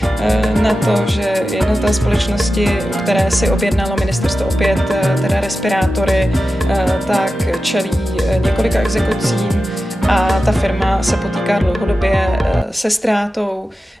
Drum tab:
HH |--------------o-|--------------o-|--------------o-|--------------o-|
SH |xxxxxxxxxxxxxxxx|xxxxxxxxxxxxxxxx|xxxxxxxxxxxxxxxx|xxxxxxxxxxxxxxxx|
SD |---r-r--------r-|--r------r----r-|---r-r--------r-|--r------r----r-|
T2 |---------------o|---------------o|---------------o|---------------o|
BD |o---o---o---o---|o---o---o---o-o-|o---o---o---o---|o---o---o---o---|

HH |--------------o-|----------------|
SH |xxxxxxxxxxxxxxxx|----------------|
SD |---r-r--------r-|--r------r----r-|
T2 |---------------o|---------------o|
BD |o---o---o---o---|o---o---o---o-o-|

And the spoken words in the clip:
eh, na to, že jedna ta společnosti, u které si objednalo ministerstvo opět eh, teda respirátory, eh, tak čelí několika exekucím a ta firma se potýká dlouhodobě se ztrátou.